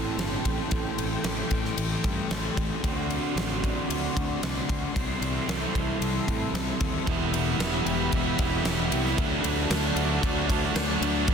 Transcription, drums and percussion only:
0.19 snare, ride
0.45 kick, ride
0.71 kick, ride
0.98 ride
1.24 snare, ride
1.51 kick, ride
1.65 snare
1.78 ride
2.04 kick, ride
2.31 snare, ride
2.57 kick, ride
2.84 kick, ride
3.10 ride
3.37 snare, ride
3.64 kick, ride
3.90 ride
4.17 kick, ride
4.43 snare, ride
4.69 kick, ride
4.96 kick, ride
5.22 ride
5.49 snare, ride
5.75 kick, ride
6.02 ride
6.28 kick, ride
6.55 snare, ride
6.80 kick, ride
7.07 kick, ride
7.34 ride
7.60 snare, ride, tambourine
7.86 ride
8.12 kick, ride
8.39 kick, ride
8.65 snare, ride, tambourine
8.92 ride
9.06 snare
9.18 kick, ride
9.44 ride
9.71 snare, ride, tambourine
9.96 ride
10.23 kick, ride
10.50 kick, ride
10.76 snare, ride, tambourine
11.02 ride
11.28 kick, ride

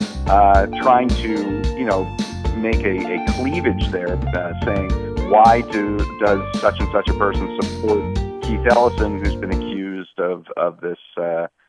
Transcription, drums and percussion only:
0.00 snare, closed hi-hat, tambourine
0.28 kick, closed hi-hat
0.55 kick, closed hi-hat
0.82 closed hi-hat
1.09 kick, snare, closed hi-hat, tambourine
1.36 closed hi-hat
1.64 kick, closed hi-hat
1.91 closed hi-hat
2.18 snare, closed hi-hat, tambourine
2.45 kick, closed hi-hat
2.73 kick, closed hi-hat
3.00 closed hi-hat
3.27 kick, snare, closed hi-hat, tambourine
3.54 closed hi-hat
3.81 kick, snare
4.08 high tom
4.22 high tom
4.35 mid tom
4.62 floor tom
4.76 floor tom
4.90 kick, closed hi-hat
5.17 kick, closed hi-hat
5.45 snare, closed hi-hat, tambourine
5.72 closed hi-hat
5.99 kick, closed hi-hat
6.27 closed hi-hat
6.54 snare, closed hi-hat, tambourine
6.80 kick, closed hi-hat
7.07 kick, closed hi-hat
7.35 kick, closed hi-hat
7.62 snare, closed hi-hat, tambourine
7.88 closed hi-hat
8.15 kick, closed hi-hat
8.43 closed hi-hat
8.70 snare, closed hi-hat, tambourine
8.98 kick, closed hi-hat
9.25 kick, closed hi-hat
9.52 kick, closed hi-hat

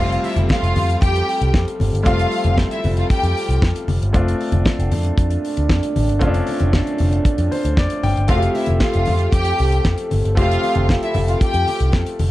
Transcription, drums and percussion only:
0.12 closed hi-hat
0.24 open hi-hat, muted conga
0.36 closed hi-hat, high conga
0.49 kick, snare, muted conga
0.64 closed hi-hat
0.76 open hi-hat, high conga, low conga
0.89 closed hi-hat
1.01 kick, closed hi-hat, muted conga
1.16 closed hi-hat
1.29 open hi-hat
1.42 closed hi-hat
1.54 kick, snare
1.68 closed hi-hat
1.80 open hi-hat, muted conga, high conga
1.95 closed hi-hat
2.06 kick, closed hi-hat, low conga
2.19 closed hi-hat
2.32 open hi-hat
2.44 closed hi-hat, high conga
2.58 kick, snare, muted conga
2.71 closed hi-hat
2.84 open hi-hat, high conga, low conga
2.97 closed hi-hat
3.10 kick, closed hi-hat, muted conga
3.23 closed hi-hat
3.37 open hi-hat
3.51 closed hi-hat
3.62 kick, snare
3.76 closed hi-hat
3.88 open hi-hat, muted conga, high conga
4.02 closed hi-hat
4.14 kick, closed hi-hat, muted conga, low conga
4.28 closed hi-hat
4.41 open hi-hat
4.52 closed hi-hat, high conga
4.65 kick, snare, muted conga
4.80 closed hi-hat
4.91 open hi-hat, muted conga, high conga, low conga
5.05 closed hi-hat
5.18 kick, closed hi-hat
5.30 closed hi-hat
5.45 open hi-hat
5.57 closed hi-hat
5.70 kick, snare
5.83 closed hi-hat
5.96 open hi-hat, high conga
6.09 closed hi-hat
6.21 kick, closed hi-hat, low conga
6.34 closed hi-hat
6.47 open hi-hat, muted conga
6.60 closed hi-hat, high conga
6.73 kick, snare, muted conga, high conga
6.87 closed hi-hat
6.98 open hi-hat, high conga, low conga
7.13 closed hi-hat
7.25 kick, closed hi-hat, muted conga
7.38 closed hi-hat
7.52 open hi-hat, muted conga
7.65 closed hi-hat
7.77 kick, snare, muted conga
7.90 closed hi-hat
8.03 open hi-hat, high conga
8.17 closed hi-hat
8.28 kick, closed hi-hat, muted conga, low conga
8.42 closed hi-hat
8.55 open hi-hat, muted conga
8.66 closed hi-hat, high conga
8.80 kick, snare, muted conga
8.94 closed hi-hat
9.05 open hi-hat, muted conga, high conga, low conga
9.19 closed hi-hat
9.32 kick, closed hi-hat, muted conga
9.45 closed hi-hat
9.59 open hi-hat
9.72 closed hi-hat
9.85 kick, snare, muted conga
9.98 closed hi-hat
10.11 open hi-hat, high conga
10.25 closed hi-hat
10.37 kick, closed hi-hat, low conga
10.51 closed hi-hat
10.63 open hi-hat, muted conga
10.75 closed hi-hat, high conga
10.89 kick, snare
11.03 closed hi-hat
11.14 open hi-hat, high conga, low conga
11.28 closed hi-hat
11.41 kick, closed hi-hat
11.54 closed hi-hat
11.67 open hi-hat, muted conga
11.80 closed hi-hat
11.92 kick, snare, muted conga
12.06 closed hi-hat
12.19 open hi-hat, muted conga, high conga

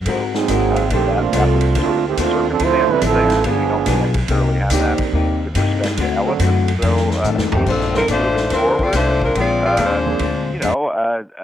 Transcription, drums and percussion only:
0.06 kick, ride
0.34 snare
0.48 kick, hi-hat pedal, ride
0.76 ride
0.90 kick, ride
1.33 kick, hi-hat pedal, ride
1.61 ride
1.75 kick, ride
2.17 kick, hi-hat pedal, ride
2.59 kick, ride
3.02 kick, hi-hat pedal, ride
3.30 snare, ride
3.44 kick, ride
3.86 kick, snare, hi-hat pedal, ride
4.14 kick, ride
4.28 kick, ride
4.70 kick, hi-hat pedal, ride
4.98 kick, ride
5.13 kick
5.55 kick, hi-hat pedal, ride
5.83 snare, ride
5.97 kick, ride
6.39 kick, hi-hat pedal, ride
6.68 ride
6.82 kick, ride
6.97 snare
7.10 snare
7.24 hi-hat pedal
7.38 snare
7.52 floor tom
7.66 kick, crash
7.80 snare
7.94 snare
8.08 kick, hi-hat pedal, ride
8.37 snare
8.50 kick, snare, ride
8.79 kick
8.93 kick, snare, hi-hat pedal, ride
9.22 kick
9.35 kick, ride
9.77 kick, hi-hat pedal, ride
10.19 kick, ride
10.62 kick, hi-hat pedal, ride

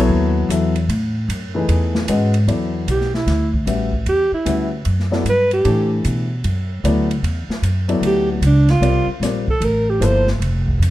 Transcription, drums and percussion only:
0.50 hi-hat pedal, ride
0.76 ride
0.89 ride
1.30 hi-hat pedal, ride
1.69 ride
1.95 snare
2.08 hi-hat pedal, ride
2.34 ride
2.48 ride
2.88 hi-hat pedal, ride
3.01 snare
3.14 snare
3.28 snare, ride
3.54 kick
3.67 hi-hat pedal, ride
3.93 kick
4.06 ride
4.46 hi-hat pedal, ride
4.85 ride
4.99 snare
5.13 snare
5.26 hi-hat pedal, ride
5.51 ride
5.65 ride
6.05 hi-hat pedal, ride
6.44 ride
6.85 hi-hat pedal, ride
7.11 ride
7.24 ride
7.50 snare
7.63 hi-hat pedal, ride
7.89 ride
8.03 ride
8.42 hi-hat pedal, ride
8.69 snare, ride
8.83 ride
9.23 snare, hi-hat pedal, ride
9.48 kick
9.62 ride
10.02 hi-hat pedal, ride
10.27 snare
10.42 ride
10.68 kick
10.82 hi-hat pedal, ride

